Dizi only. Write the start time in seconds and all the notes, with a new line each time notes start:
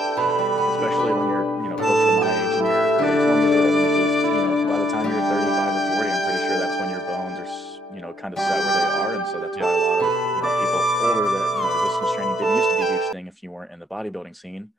Already playing: G5
0.19 B5
1.82 A5
2.23 G5
2.63 E5
3.03 D5
4.67 D5
5.07 G5
8.36 G5
9.61 A5
10.02 B5
10.42 D6
11.24 D6
11.63 B5
12.02 B5
12.34 B5
12.42 A5
12.82 G5